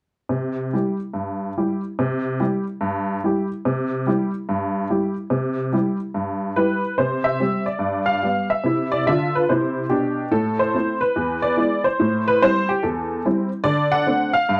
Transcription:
0.29 0.66 C3 medium
0.73 0.96 G3 soft
0.73 0.96 E4 soft
0.73 0.97 G4 soft
1.14 1.50 G2 soft
1.57 1.80 G3 soft
1.57 1.80 E4 soft
1.57 1.80 G4 soft
1.99 2.34 C3 medium
2.40 2.63 G3 soft
2.40 2.63 E4 soft
2.40 2.63 G4 soft
2.81 3.17 G2 medium
3.24 3.47 G3 soft
3.24 3.47 E4 soft
3.24 3.48 G4 soft
3.65 4.01 C3 medium
4.07 4.30 G3 soft
4.07 4.31 E4 soft
4.07 4.30 G4 soft
4.49 4.84 G2 medium
4.90 5.13 G3 soft
4.90 5.13 E4 soft
4.90 5.13 G4 soft
5.30 5.66 C3 medium
5.72 5.96 G3 soft
5.72 5.96 E4 soft
5.72 5.96 G4 soft
6.14 6.50 G2 medium
6.56 6.79 G3 soft
6.56 6.80 E4 soft
6.56 6.80 G4 soft
6.56 6.98 B4 medium
6.98 7.34 C3 medium
6.98 7.26 C5 medium
7.24 7.67 E5 medium
7.40 7.63 G3 soft
7.40 7.63 C4 soft
7.40 7.64 G4 soft
7.66 8.09 D5 medium
7.79 8.16 G2 medium
8.06 8.49 F5 medium
8.23 8.46 G3 soft
8.23 8.46 B3 soft
8.23 8.46 G4 soft
8.50 8.92 E5 medium
8.64 8.98 C3 soft
8.64 8.99 E4 soft
8.92 9.07 D5 medium
9.07 9.40 D3 medium
9.07 9.42 F4 medium
9.07 9.35 E5 medium
9.35 9.49 B4 medium
9.49 9.83 C3 medium
9.49 9.84 E4 medium
9.49 9.91 C5 medium
9.89 10.23 B2 medium
9.89 10.24 D4 medium
9.89 10.32 G4 medium
10.31 10.67 A2 medium
10.31 10.59 A4 medium
10.59 11.01 C5 medium
10.74 10.98 A3 soft
10.74 10.97 C4 soft
10.74 10.98 E4 soft
11.01 11.43 B4 medium
11.16 11.51 E2 medium
11.42 11.85 D5 medium
11.57 11.80 G#3 soft
11.57 11.80 B3 soft
11.57 11.80 E4 soft
11.84 12.26 C5 medium
12.00 12.35 A2 medium
12.28 12.42 B4 medium
12.42 12.65 G3 soft
12.42 12.65 C4 soft
12.42 12.66 E4 soft
12.42 12.69 C5 medium
12.69 12.83 G4 medium
12.83 13.19 E2 medium
12.83 13.25 A4 medium
13.25 13.48 G3 soft
13.25 13.48 C4 soft
13.25 13.48 E4 soft
13.64 14.00 D3 medium
13.64 13.92 D5 medium
13.92 14.34 F#5 medium
14.07 14.30 A3 soft
14.07 14.30 C4 soft
14.07 14.30 D4 soft
14.33 14.60 F5 medium
14.49 14.60 G2 medium

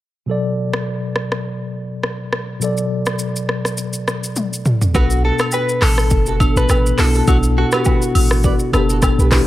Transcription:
0.26 2.56 B2 medium
0.26 2.57 F#3 medium
0.26 2.58 A4 medium
0.31 2.59 D5 medium
0.74 cross-stick loud
1.16 cross-stick medium
1.32 cross-stick medium
2.03 cross-stick medium
2.33 cross-stick medium
2.59 4.89 B2 medium
2.59 4.90 F#3 medium
2.59 4.91 A4 medium
2.59 shaker medium
2.64 4.92 D5 medium
2.77 shaker medium
3.06 cross-stick loud
3.06 shaker soft
3.19 shaker medium
3.36 shaker medium
3.49 cross-stick medium
3.65 cross-stick medium
3.65 shaker soft
3.78 shaker medium
3.93 shaker medium
4.08 cross-stick medium
4.08 shaker soft
4.24 shaker medium
4.36 high tom medium
4.36 shaker medium
4.53 shaker medium
4.65 mid tom medium
4.65 shaker soft
4.82 floor tom medium
4.82 shaker medium
4.94 5.31 B1 loud
4.94 6.03 B2 medium
4.94 6.04 B3 medium
4.94 6.04 D4 medium
4.94 5.04 F#4 medium
4.94 6.04 A4 medium
4.94 5.03 B4 loud
4.94 kick loud
4.94 high agogo medium
4.94 shaker medium
5.10 shaker medium
5.24 5.33 F#4 medium
5.24 5.33 A4 medium
5.39 cross-stick loud
5.39 high agogo medium
5.39 shaker medium
5.52 5.69 F#4 medium
5.52 5.69 B4 medium
5.52 low woodblock medium
5.52 shaker medium
5.69 shaker medium
5.82 6.13 A1 loud
5.82 6.57 A4 loud
5.82 cross-stick medium
5.82 clap loud
5.82 open hi-hat medium
5.82 high agogo medium
5.98 cross-stick loud
5.98 shaker medium
6.10 6.47 F#1 loud
6.10 kick medium
6.10 shaker medium
6.26 6.35 F#4 medium
6.26 6.34 A4 medium
6.26 shaker medium
6.39 6.94 B2 medium
6.39 6.95 B3 medium
6.39 6.95 D4 medium
6.39 6.96 A4 medium
6.39 kick medium
6.39 high agogo medium
6.39 shaker medium
6.56 6.67 A1 medium
6.56 6.64 F#4 medium
6.56 6.64 A4 medium
6.56 6.99 B4 loud
6.56 shaker medium
6.69 6.93 A1 medium
6.69 6.79 F#4 medium
6.69 6.78 B4 medium
6.69 cross-stick medium
6.69 high agogo medium
6.69 low woodblock medium
6.69 shaker medium
6.86 shaker medium
6.98 7.22 B1 medium
6.98 7.25 B2 medium
6.98 7.26 B3 medium
6.98 7.26 D4 medium
6.98 7.27 E4 medium
6.98 7.08 F#4 medium
6.98 7.07 A4 medium
6.98 cross-stick loud
6.98 clap loud
6.98 open hi-hat medium
6.98 shaker medium
7.15 7.23 F#4 medium
7.15 7.22 A4 medium
7.15 shaker medium
7.27 7.64 B1 loud
7.27 8.36 B2 medium
7.27 8.37 B3 medium
7.27 8.37 D4 medium
7.27 7.36 F#4 loud
7.27 8.37 A4 medium
7.27 kick loud
7.27 high agogo medium
7.27 shaker medium
7.43 shaker medium
7.58 7.66 F#4 medium
7.58 7.66 A4 medium
7.72 7.81 G4 medium
7.72 7.80 B4 medium
7.72 cross-stick loud
7.72 high agogo medium
7.72 shaker medium
7.85 8.02 F#4 medium
7.85 8.02 B4 medium
7.85 kick medium
7.85 low woodblock medium
7.85 shaker medium
8.02 shaker medium
8.15 8.51 A1 loud
8.15 open hi-hat medium
8.15 high agogo medium
8.31 cross-stick loud
8.31 shaker medium
8.44 8.54 B4 medium
8.44 8.53 D5 medium
8.44 kick medium
8.44 shaker medium
8.59 shaker medium
8.72 9.10 F#1 medium
8.72 9.27 B2 medium
8.72 9.28 B3 medium
8.72 9.28 D4 medium
8.72 8.83 G4 medium
8.72 9.29 A4 loud
8.72 8.82 B4 medium
8.72 cross-stick medium
8.72 high agogo medium
8.72 shaker medium
8.90 8.97 F#4 medium
8.90 8.97 A4 medium
8.90 shaker medium
9.02 kick medium
9.02 cross-stick loud
9.02 high agogo medium
9.02 low woodblock medium
9.02 shaker medium
9.18 9.42 B1 loud
9.18 9.27 G4 medium
9.18 9.26 B4 medium
9.18 shaker medium
9.30 9.47 B2 medium
9.30 9.47 B3 medium
9.30 9.47 D4 medium
9.30 9.47 E4 medium
9.30 9.41 G4 medium
9.30 9.41 B4 medium
9.30 kick loud
9.30 cross-stick loud
9.30 clap loud
9.30 open hi-hat medium
9.30 shaker medium

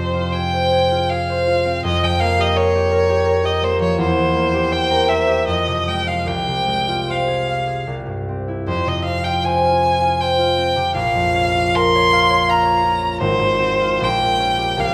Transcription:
0.00 1.83 F2 soft
0.00 1.88 C3 soft
0.00 1.64 C4 soft
0.00 0.34 C5 medium
0.14 0.90 F4 soft
0.33 0.71 G#4 soft
0.33 1.11 G5 medium
0.54 1.29 C5 soft
0.72 1.10 G#4 soft
0.92 1.46 F4 soft
1.09 1.88 G#4 soft
1.09 1.84 F5 medium
1.30 1.88 C5 soft
1.48 4.03 F4 soft
1.65 1.87 C4 soft
1.84 4.02 F2 medium
1.84 2.05 D#5 medium
2.02 3.79 F3 soft
2.02 2.21 G5 medium
2.20 3.61 A#3 soft
2.20 2.42 F5 medium
2.38 2.74 G4 soft
2.38 2.58 D#5 medium
2.56 2.91 A#4 soft
2.56 3.47 C#5 medium
2.75 3.08 G4 soft
2.92 3.24 A#4 soft
3.09 3.43 G4 soft
3.26 4.89 A#4 soft
3.44 4.52 G4 soft
3.44 3.66 D#5 medium
3.62 4.34 A#3 soft
3.62 3.81 C5 medium
3.80 4.02 F3 soft
3.80 3.99 C#5 medium
3.98 5.51 E2 medium
3.98 4.74 C5 medium
4.17 5.51 E3 soft
4.35 5.51 A#3 soft
4.53 5.26 G4 soft
4.71 5.08 C5 soft
4.71 5.10 G5 medium
4.90 5.51 A#4 soft
5.08 7.07 C5 soft
5.08 5.47 E5 medium
5.27 5.50 G4 soft
5.47 6.30 F2 soft
5.47 5.90 D#5 medium
5.67 6.30 C3 soft
5.88 6.66 G#3 soft
5.88 6.09 G5 medium
6.07 6.87 F4 soft
6.07 6.29 F5 medium
6.26 7.86 C2 soft
6.26 7.12 G5 medium
6.47 7.91 C3 soft
6.67 7.91 G#3 soft
6.88 7.92 F4 soft
7.08 9.43 C5 soft
7.08 7.89 F5 medium
7.28 7.66 G#4 soft
7.48 7.91 F5 soft
7.67 7.91 G#4 soft
7.87 8.70 C2 soft
8.07 8.70 G2 soft
8.29 9.06 C4 soft
8.48 8.71 E4 soft
8.67 10.97 F2 medium
8.67 8.89 C5 medium
8.86 10.74 C3 soft
8.86 9.04 D#5 medium
9.05 10.56 C4 soft
9.05 9.25 F5 medium
9.24 9.64 F4 soft
9.24 9.46 G5 medium
9.45 9.83 C5 soft
9.45 10.22 G#5 medium
9.65 10.00 F4 soft
9.84 10.19 C5 soft
10.02 10.38 F4 soft
10.20 10.98 C5 soft
10.20 10.95 G5 medium
10.39 11.54 F4 soft
10.57 10.98 C4 soft
10.76 10.98 C3 soft
10.94 13.22 A#1 medium
10.94 11.76 F5 medium
11.15 13.22 F2 soft
11.35 13.01 C#4 soft
11.55 12.83 F4 soft
11.75 13.23 A#4 soft
11.75 12.51 C6 medium
11.95 12.29 C#5 medium
12.13 12.47 F5 medium
12.30 12.64 C#5 soft
12.49 14.03 F5 medium
12.49 13.20 A#5 medium
12.65 13.22 C#5 soft
12.84 13.79 F4 soft
13.03 13.23 C#4 soft
13.21 14.03 G#1 medium
13.21 14.05 C5 medium
13.39 14.03 G#2 soft
13.59 14.03 C4 soft
13.80 14.03 F4 soft
14.01 14.80 A#1 medium
14.01 14.81 G5 medium
14.20 14.80 A#2 soft
14.39 14.80 C#4 soft
14.58 14.94 G4 soft
14.77 14.94 C2 medium
14.77 14.94 F5 medium

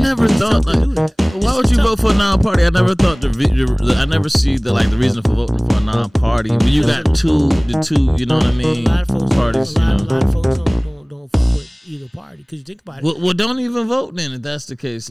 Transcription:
0.06 closed hi-hat medium
0.17 0.27 D#2 loud
0.17 closed hi-hat medium
0.29 0.38 D#2 loud
0.29 snare loud
0.29 closed hi-hat medium
0.51 0.61 D#2 loud
0.51 kick loud
0.51 closed hi-hat medium
0.63 closed hi-hat medium
0.74 0.83 D#2 loud
0.74 kick loud
0.74 closed hi-hat medium
0.96 1.06 D#3 loud
0.96 closed hi-hat medium
1.08 closed hi-hat medium
1.19 1.28 D#2 loud
1.19 snare loud
1.19 closed hi-hat medium
1.42 1.51 A1 medium
1.42 open hi-hat medium
1.53 closed hi-hat medium
1.64 1.73 A#1 loud
1.64 kick loud
1.64 closed hi-hat medium
1.75 1.85 A#1 loud
1.87 closed hi-hat medium
1.98 2.07 A#1 loud
1.98 closed hi-hat medium
2.09 2.19 A#1 loud
2.09 snare loud
2.09 closed hi-hat medium
2.32 2.41 A#1 loud
2.32 closed hi-hat medium
2.43 closed hi-hat medium
2.54 2.64 A#1 loud
2.54 kick loud
2.54 closed hi-hat medium
2.77 2.86 A#2 loud
2.77 closed hi-hat medium
2.88 closed hi-hat medium
2.99 3.09 A#1 loud
2.99 snare loud
2.99 closed hi-hat medium
3.22 3.31 F1 loud
3.22 closed hi-hat medium
3.33 closed hi-hat medium
3.45 3.54 G1 loud
3.45 kick loud
3.45 closed hi-hat medium
3.67 3.76 G1 loud
3.67 closed hi-hat medium
3.78 3.88 G1 loud
3.78 closed hi-hat medium
3.90 3.99 G1 loud
3.90 kick loud
3.90 snare loud
3.90 closed hi-hat medium
4.12 4.22 G2 loud
4.12 closed hi-hat medium
4.24 closed hi-hat medium
4.35 kick loud
4.35 closed hi-hat medium
4.46 4.55 G1 medium
4.57 closed hi-hat medium
4.69 4.78 G2 loud
4.69 closed hi-hat medium
4.80 4.89 G1 loud
4.80 kick loud
4.80 snare loud
4.80 closed hi-hat medium
5.03 5.12 G2 medium
5.03 open hi-hat medium
5.14 closed hi-hat medium
5.25 5.34 A#1 loud
5.25 kick loud
5.25 closed hi-hat medium
5.48 5.57 A#1 loud
5.48 closed hi-hat medium
5.59 5.68 A#1 medium
5.59 closed hi-hat medium
5.70 5.79 A#1 loud
5.70 kick loud
5.70 snare loud
5.70 closed hi-hat medium
5.93 6.02 A#2 loud
5.93 closed hi-hat medium
6.04 closed hi-hat medium
6.15 kick loud
6.15 closed hi-hat medium
6.27 6.36 A#1 loud
6.38 closed hi-hat medium
6.49 6.58 A#2 loud
6.49 closed hi-hat medium
6.60 6.70 A#1 medium
6.60 kick loud
6.60 snare loud
6.60 closed hi-hat medium
6.83 6.92 A#2 loud
6.83 open hi-hat medium
6.94 closed hi-hat medium
7.06 7.15 D#2 loud
7.06 kick loud
7.06 closed hi-hat medium
7.28 7.37 D#2 loud
7.28 closed hi-hat medium
7.39 7.49 D#2 loud
7.39 closed hi-hat medium
7.51 7.60 D#2 loud
7.51 kick loud
7.51 snare loud
7.51 closed hi-hat medium
7.73 7.82 D#3 loud
7.73 closed hi-hat medium
7.85 closed hi-hat medium
7.96 kick loud
7.96 closed hi-hat medium
8.07 8.16 D#2 loud
8.18 closed hi-hat medium
8.29 8.39 D#3 medium
8.29 closed hi-hat medium
8.41 8.50 D#2 loud
8.41 kick loud
8.41 snare loud
8.41 closed hi-hat medium
8.63 8.73 D#3 loud
8.63 open hi-hat medium
8.75 closed hi-hat medium
8.86 8.95 C2 loud
8.86 kick loud
8.86 closed hi-hat medium
9.08 9.18 C2 loud
9.08 closed hi-hat medium
9.20 9.29 C2 medium
9.20 closed hi-hat medium
9.31 9.40 C2 loud
9.31 kick loud
9.31 snare loud
9.31 closed hi-hat medium
9.54 9.63 C3 loud
9.54 closed hi-hat medium
9.65 closed hi-hat medium
9.76 kick loud
9.76 closed hi-hat medium
9.76 high tom medium
9.88 9.97 C2 loud
9.88 high tom medium
9.99 closed hi-hat medium
9.99 mid tom medium
10.10 10.19 C3 loud
10.10 closed hi-hat medium
10.10 mid tom medium
10.21 10.31 C2 loud
10.21 kick loud
10.21 closed hi-hat medium
10.21 mid tom medium
10.33 mid tom medium
10.44 10.53 C3 loud
10.44 closed hi-hat medium
10.44 floor tom loud
10.55 closed hi-hat medium
10.55 floor tom medium
10.66 10.79 A#1 loud
10.66 kick loud
10.66 snare medium
11.34 11.55 A#1 loud
11.34 kick loud
11.34 crash medium

